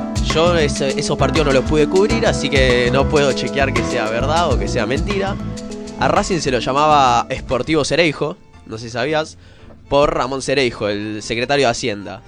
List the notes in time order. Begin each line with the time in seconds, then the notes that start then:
Already playing: B3 C4 E4 D5 E5
0.00 A3
0.16 C2 G#3, kick, closed hi-hat, shaker
0.30 cross-stick, closed hi-hat, shaker
0.46 C2, udu, shaker
0.60 C2 G#3
0.76 closed hi-hat, shaker
0.90 G#4, closed hi-hat, shaker
1.06 shaker
1.20 C2 B3 C4 E4
1.36 kick, cross-stick, closed hi-hat, shaker
1.50 A3, closed hi-hat, shaker
1.66 A3, kick, shaker
1.80 D4
1.86 B4
1.96 closed hi-hat, shaker
2.10 C2 A3 B3 C4 E4, closed hi-hat, shaker
2.26 C2, shaker
2.40 A3
2.55 C2 G#3, kick, closed hi-hat, shaker
2.70 cross-stick, closed hi-hat, shaker
2.86 C2, shaker
3.00 C2 G#3, udu
3.16 closed hi-hat, shaker
3.30 G#4, closed hi-hat, shaker
3.47 shaker
3.60 G#1 E4, kick
3.75 E2 B3 C4 E4, cross-stick, closed hi-hat, shaker
3.90 G#3, closed hi-hat, shaker
4.06 E4, shaker
4.20 G#1 A3
4.36 closed hi-hat, udu, shaker
4.50 B1 A3 B3 D4 F4, kick, shaker
4.66 B1, shaker
4.80 A3
4.96 B1 G#3, kick, shaker
5.10 E5, cross-stick, shaker
5.27 B1, shaker
5.40 A1 G#3
5.57 shaker
5.70 G#4, shaker
5.87 shaker
5.99 A1 F3 B3 D4 E4
6.16 kick, cross-stick, shaker
6.30 A3, shaker
6.46 A3, kick, shaker
6.58 D4 D5
6.77 shaker
6.90 B1 A3 B3 D4 F4, shaker
7.06 B1, shaker
7.20 A3
7.36 B1 G#3, kick, shaker
7.51 cross-stick, shaker
7.66 B1, udu, shaker
7.80 A1 G#3
7.97 shaker
8.11 G#4, shaker
8.27 shaker
8.40 F1 A3 B3 D4 E4 F4, kick
8.56 cross-stick, shaker
8.70 A3, shaker
8.86 A3, kick, shaker
9.00 D4
9.17 shaker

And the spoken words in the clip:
Yo ese- esos partidos no los pude cubrir, así que no puedo chequear que sea verdad o que sea mentira. A Racing se lo llamaba Sportivo Cereijo, no sé si sabías, por Ramón Cereijo, el secretario de Hacienda.